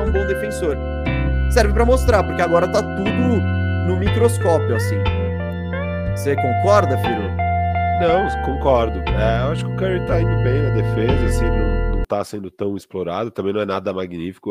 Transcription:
0.06 D2 C4 E4 F#4
0.15 C5
1.05 C2 D3 F#3 C4 E4
2.06 E2
3.05 F#2 D3 F#3 C4 E4
4.06 G2 G3 B3 F4 A4
4.41 A4
4.75 B4
5.06 F2 G3 B3 F4 A4
5.40 D5
5.73 D5
6.06 G2
6.38 F5
7.04 F2 G3 B3 F4 A4 G5
7.39 F5
7.75 F5
8.07 D2 A3 B3 F4 G5
8.76 F5
9.07 B1 G3 B3 F4 A4
10.08 A1
11.09 E1 G3 B3 F4 A4

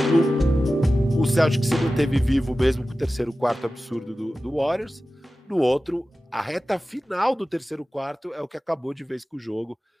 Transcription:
Already playing: D3 A#3 C4 D4 G4
0.23 D4 A#4, shaker
0.40 C2 E4 C5, shaker
0.65 F4 D5, shaker
0.81 A1 C3 A3, kick, closed hi-hat, shaker
0.86 B3 G4
1.10 shaker
1.28 shaker
1.54 shaker
1.69 snare, closed hi-hat, shaker
1.99 shaker
2.16 G1, kick, shaker
2.43 shaker
2.59 A1, kick, closed hi-hat, shaker
2.87 shaker
3.02 kick, closed hi-hat, shaker
3.04 shaker
3.30 shaker
3.46 G4, shaker
3.50 B3, snare, closed hi-hat
3.75 shaker
3.92 D4 B4, shaker
4.18 C4 A4, shaker
4.33 A#1 D3 A#3, kick, closed hi-hat, shaker
4.38 C4 G4
4.62 shaker
4.81 G1, shaker
5.06 shaker
5.22 snare, closed hi-hat, shaker
5.52 shaker
5.68 C2, kick, shaker
5.95 shaker
6.09 C3 A3 B4 E5, shaker
6.13 A1 B3 G4, closed hi-hat
6.40 G4 C5, shaker
6.54 B2 A3 E4 B4, closed hi-hat, shaker
6.58 B1 B3 D4, shaker
6.84 E4 A4, shaker
6.99 A2 C4 G4, shaker
7.03 snare, closed hi-hat
7.28 B3 E4, shaker
7.46 A1, shaker
7.72 shaker

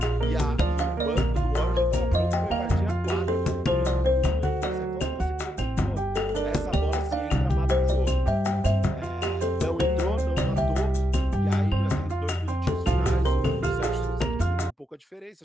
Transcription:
Already playing: A#1 F4 F5
0.01 G#4, high bongo, high conga, claves, maracas
0.20 A#3 A#4, high conga
0.39 high bongo, high conga, maracas
0.58 D2 F3 F4 D5, high conga, claves, maracas
0.78 F5, high bongo, high conga, maracas
0.97 A#3 A#4 D5, high conga
1.16 A#1, high bongo, low bongo, high conga, claves, maracas
1.36 F4 F5, high conga, maracas
1.55 F3 F4 A#4, high bongo, high conga, maracas
1.74 C5, high bongo, high conga
1.93 A#3 A#4, high bongo, high conga, claves, maracas
2.11 F2 F4 D#5 F5, high conga, maracas
2.31 G5, high bongo, high conga, maracas
2.50 D#2 A#3 A#4 F5, high bongo, high conga, claves
2.69 F2, high bongo, low bongo, high conga, maracas
2.89 F4 F5, high bongo, high conga, maracas
3.04 F#4, high conga, claves, maracas
3.10 G4, high bongo
3.27 C4 A4 C5, high conga
3.46 high bongo, high conga, maracas
3.66 C2 F3 F4 C5, high conga, claves, maracas
3.85 D5, high bongo, high conga, maracas
4.04 C4 C5, high conga
4.24 D2, high bongo, low bongo, high conga, claves, maracas
4.43 F#4 A4 F#5, high conga, maracas
4.62 F#3 F#4 D5, high bongo, high conga, maracas
4.82 high bongo, high conga
5.01 C4 C5, high bongo, high conga, claves, maracas
5.19 D2 F#4 F#5, high conga, maracas
5.39 high bongo, high conga, maracas
5.58 A1 C4 C5, high bongo, high conga, claves, maracas
5.77 G1, high bongo, low bongo, high conga, maracas
5.97 G4 G5, high bongo, high conga, maracas
6.15 A4, high bongo, high conga, claves, maracas
6.29 A4
6.34 D4 A#4 D5, high conga, maracas
6.54 high bongo, high conga, maracas
6.72 D2 G3 G4 D5, high conga, claves, maracas
6.92 G5, high bongo, high conga, maracas
7.11 D4 D5 F5, high conga
7.30 C2, high bongo, low bongo, high conga, claves, maracas
7.50 G4 G5, high conga, maracas
7.69 G3 G4 C5, high bongo, high conga, maracas
7.88 D5, high bongo, high conga, maracas
8.07 C4 C5, high bongo, high conga, claves, maracas
8.26 G2 G4 E5 G5, high conga, maracas
8.45 G5, high bongo, high conga, maracas
8.64 G2 C4 C5 E5, high bongo, high conga, claves, maracas
8.83 F2, high bongo, low bongo, high conga, maracas
9.02 F4 F5, high bongo, high conga, maracas
9.22 G4, high bongo, high conga, claves, maracas
9.41 C4 A4 C5, high conga, maracas
9.60 high bongo, high conga, maracas
9.79 D2 F#3 F#4 C5, high conga, claves, maracas
9.99 high bongo, high conga, maracas
10.17 C4 C5, high conga, maracas
10.37 C2 D5, high bongo, low bongo, high conga, claves, maracas
10.56 G4 E5 G5, high conga, maracas
10.75 G3 G4, high bongo, high conga, maracas
10.94 high bongo, high conga, maracas
11.13 C4 C5, high bongo, high conga, claves, maracas
11.32 G2 G4 G5, high conga, maracas
11.52 high bongo, high conga, maracas
11.71 G2 C4 C5, high bongo, high conga, claves
11.90 F2, high bongo, low bongo, high conga, maracas
12.10 F4 F5, high bongo, high conga, maracas
12.29 high bongo, high conga, claves, maracas
12.48 C4 C5 C6, high conga, maracas
12.67 A4, high bongo, high conga, maracas
12.86 C2 F3 F4 F#4 F5, high bongo, high conga, low conga, claves, maracas
13.06 G4, high bongo, high conga, low conga, maracas
13.25 C4 A#4 C5 C6, high conga, maracas
13.44 A#1 A4, high bongo, low bongo, high conga, claves, maracas
13.63 F4 G4 F5 F6, high bongo, high conga, maracas
13.82 F3 F4 G#4 F5, high bongo, high conga, maracas
14.02 high conga, maracas
14.20 A#3 A#4 A#5, high bongo, high conga, claves, maracas
14.39 F2 F4 F5 F6, high bongo, high conga, maracas
14.59 high bongo, high conga, maracas

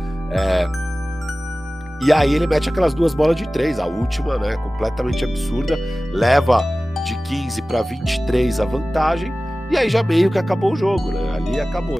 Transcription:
Already playing: E1 E3 B3 D4 E4 G4 B4 D5 G5
0.35 B1 E6
0.74 G6
1.21 F6
1.29 F#6
2.02 E6
2.15 A1 E3 A3 C4 A4 C5
2.21 F#4
2.28 G4
3.28 E5
3.47 D5
3.65 E5
4.01 A1 F#5
4.20 G5
4.38 A5
4.57 B5
4.75 B5
5.08 E1 E3 G3 B3 E4 G4 B4 D5
5.13 D4 G4 D5
5.68 B4
6.21 E2 D5
6.59 E5
6.96 G5
7.69 F#5
8.01 A1 E3 G3 A3 G4 C5 E5 A5
8.06 C4 G4 E5
9.87 A2
10.22 E3 G3 A3 C4 A4
10.94 E1 E3 G3 B3 G4 D5 E5 F#5 B5
10.98 D4 F#4
11.06 G4
11.46 D#5
11.53 E5

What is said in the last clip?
É, e aí ele mete aquelas duas bolas de três, a última, né? Completamente absurda, leva de 15 para 23 a vantagem. E aí já meio que acabou o jogo, né? Ali acabou.